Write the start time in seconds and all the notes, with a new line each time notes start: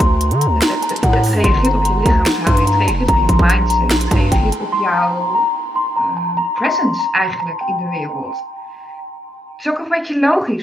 0.00 D2 C6, kick, closed hi-hat
0.21 closed hi-hat
0.31 D3, closed hi-hat
0.41 A#5, closed hi-hat
0.47 D2
0.62 snare, closed hi-hat
0.82 A5, closed hi-hat
0.89 closed hi-hat
0.96 closed hi-hat
1.03 A2 F#5, kick, cross-stick, closed hi-hat
1.13 cross-stick
1.24 open hi-hat
1.34 F#2
1.44 G1 C6, kick, closed hi-hat
1.64 A#5, closed hi-hat
1.85 closed hi-hat
2.06 D2 A#5, kick, closed hi-hat
2.26 snare, closed hi-hat
2.46 G2 C6, kick, closed hi-hat
2.57 closed hi-hat
2.67 A#5, closed hi-hat
2.88 F1 A5, closed hi-hat
3.08 G1 A#5, kick, closed hi-hat
3.29 G1 C6, kick, closed hi-hat
3.39 A#1, kick
3.50 closed hi-hat
3.70 A#5, closed hi-hat
3.91 snare, closed hi-hat
4.01 closed hi-hat
4.11 G2 A5, kick, closed hi-hat
4.32 G1 G5, kick, closed hi-hat
4.52 A5, closed hi-hat
4.72 C6
4.94 A#5
5.35 A#5
5.76 C6
5.96 A#5
6.17 A5
6.37 A#5
6.58 C6
6.99 A#5
7.40 A5
7.61 G5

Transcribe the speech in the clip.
Het, het, het, reageert op je lichaamshouding. Het reageert op je mindset. Het reageert op jouw uh, presence eigenlijk in de wereld. Het is ook een beetje logisch.